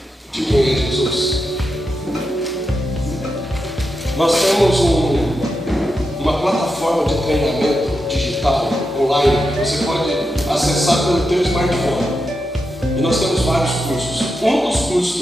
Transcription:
0.50 D2 D3 F#3 A3 D4 F#4 D5, kick, open hi-hat
0.78 kick, open hi-hat
1.04 D3 F#3 A3 D4 F#4 D5, cross-stick, open hi-hat
1.19 A3 D4 F#4 D5
1.32 A3 D4 F#4 D5, kick, open hi-hat
1.45 A3 D4 F#4 D5
1.59 kick, open hi-hat
1.71 A3 D4 F#4 D5
1.85 A3 D4 F#4 D5, kick, open hi-hat
2.13 D3 F#3 A3 D4 F#4 D5, cross-stick, open hi-hat
2.41 A3 D4 F#4 D5, open hi-hat
2.56 A3 D4 F#4 D5
2.67 C2 C4 E4 G4 D5, kick, open hi-hat
2.96 kick, open hi-hat
3.21 C4 E4 G4 D5, cross-stick, open hi-hat
3.35 E4 G4 D5
3.49 C4 E4 G4 D5, kick, open hi-hat
3.63 E4 G4 D5
3.78 kick, open hi-hat
3.90 E4 G4 D5
4.04 C4 E4 G4 D5, kick, open hi-hat
4.31 C4 E4 G4 D5, cross-stick, open hi-hat
4.59 B1 B3 D4 G4 D5, open hi-hat
4.74 D4 G4 D5
4.87 B3 D4 G4 D5, kick, open hi-hat
5.15 kick, open hi-hat
5.41 B3 D4 G4 D5, snare, open hi-hat
5.54 D4 G4 D5
5.68 B3 D4 G4 D5, kick, open hi-hat
5.82 D4 G4 D5
5.97 kick, open hi-hat
6.09 D4 G4 D5
6.23 B3 D4 G4 D5, kick, open hi-hat
6.49 B3 D4 G4 D5, snare, open hi-hat
6.76 B3 D4 G4 D5, open hi-hat
6.90 D4 G4 D5
7.05 A1 A3 E4 A4 C#5, kick, open hi-hat
7.33 kick, open hi-hat
7.60 A3 E4 A4 C#5, snare, open hi-hat
7.73 E4 A4 C#5
7.88 A3 E4 A4 C#5, kick, open hi-hat
8.01 E4 A4 C#5
8.15 kick, open hi-hat
8.29 E4 A4 C#5
8.42 A3 E4 A4 C#5, kick, open hi-hat
8.70 A3 E4 A4 C#5, snare, open hi-hat
8.97 A3 E4 A4 C#5, open hi-hat
9.11 E4 A4 C#5
9.25 D2 D3 F#3 A3 D4 F#4 D5 F#5, kick, crash
9.51 A3 D4 F#4 D5, closed hi-hat
9.57 E5
9.79 D3 F#3 A3 D4 F#4 D5, snare, closed hi-hat
10.08 A3 D4 F#4 D5, closed hi-hat
10.22 A3 D4 F#4 D5
10.36 kick, closed hi-hat
10.48 A3 D4 F#4 D5
10.62 D3 A3 D4 F#4 C5 D5, kick, closed hi-hat
10.76 A3 D4 F#4 D5
10.89 D2 D3 F#3 A3 D4 F#4 A4 D5, snare, closed hi-hat
11.16 A3 D4 F#4 D5, kick, closed hi-hat
11.31 A3 D4 F#4 D5
11.44 C2 C4 E4 G4 D5 F#5, kick, closed hi-hat
11.72 C4 E4 G4 D5 E5, closed hi-hat
12.00 C4 E4 G4 D5, snare, closed hi-hat
12.27 C4 E4 G4 D5, closed hi-hat
12.41 E4 G4 D5
12.55 kick, closed hi-hat
12.69 E4 G4 D5
12.82 C3 C4 E4 G4 C5 D5, kick, closed hi-hat
12.96 E4 G4 D5
13.08 C2 C4 E4 G4 A4 D5, snare, closed hi-hat
13.37 B1 B3 D4 G4, kick, closed hi-hat
13.41 B4
13.64 B3 D4 G4 B4 F#5, closed hi-hat
13.90 B3 D4 G4 E5, closed hi-hat
13.94 B4
14.19 B3 D4 G4 B4, snare, closed hi-hat
14.45 B3 D4 G4 B4 D5, closed hi-hat
14.61 D4 G4 B4
14.74 kick, closed hi-hat
14.89 D4 G4 B4

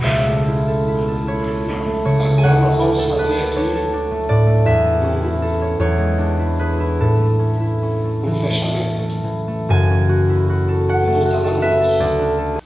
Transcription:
Already playing: E4
0.03 C#2 E5
0.26 A3
0.48 E4
0.68 A4
0.88 E4
1.08 A4
1.27 E4 C#5
1.47 A4
1.68 E4
1.86 A3
2.05 C#3 C#5
2.25 A3
2.38 G#5
2.43 D2 F#5
2.63 A3
2.82 D4
2.99 A4
3.18 D4 B4
3.38 A4
3.55 D4 C#5
3.75 A4
3.93 D4
4.11 A3
4.29 A2 D5
4.47 A3
4.65 E2 E5
4.85 A3
5.04 C#4
5.23 E4
5.42 A4
5.62 C#5
5.79 E2 C#5
5.98 G#3
6.18 D4
6.39 E4
6.59 G#4 B4
6.80 E4
7.00 A2 A4
7.19 A3
7.39 C#4
7.60 E4
7.82 C#4
8.04 A3
8.27 E3
8.50 A3
8.74 C#4
8.99 A3
9.24 E3
9.48 A3
9.69 F#1 F#2 G#5
9.90 C#4
10.09 F#4
10.29 E4
10.49 F#4
10.69 A4
10.89 C#4 F#5
11.07 A3
11.25 F#4
11.44 A4
11.62 B4 E5
11.80 A4
12.00 D2 D5
12.19 D4
12.38 A4
12.56 G#4

